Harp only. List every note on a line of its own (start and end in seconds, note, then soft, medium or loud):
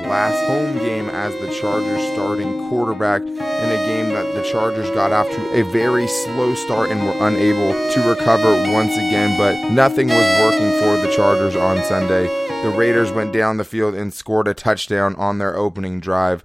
0.00 1.71 C4 medium
0.00 0.33 E4 medium
0.00 0.31 F#4 medium
0.27 0.81 D#4 medium
0.75 1.53 E4 medium
1.00 1.23 F#4 medium
1.24 3.67 F#4 medium
1.47 1.95 D#4 medium
1.71 2.43 C4 medium
1.95 2.91 D#4 medium
2.43 3.46 C4 medium
2.91 3.63 D#4 medium
3.40 5.08 C#4 medium
3.64 4.17 D#4 medium
4.11 4.83 E4 medium
4.36 4.59 F#4 medium
4.60 7.03 F#4 medium
4.83 5.32 E4 medium
5.08 5.80 C#4 medium
5.32 6.27 E4 medium
5.80 6.82 C#4 medium
6.28 7.06 E4 medium
6.76 8.43 C4 medium
7.00 7.53 D#4 medium
7.47 8.26 E4 medium
7.71 7.95 F#4 medium
7.95 10.39 F#4 medium
8.20 8.67 D#4 medium
8.44 9.15 C4 medium
8.67 9.62 D#4 medium
9.15 10.16 C4 medium
9.63 10.34 D#4 medium
10.10 11.77 C#4 medium
10.34 10.88 D#4 medium
10.82 11.53 E4 medium
11.06 11.30 F#4 medium
11.30 13.40 F#4 medium
11.54 12.01 E4 medium
11.78 12.49 C#4 medium
12.01 12.96 E4 medium
12.49 13.40 C#4 medium
12.97 13.40 E4 medium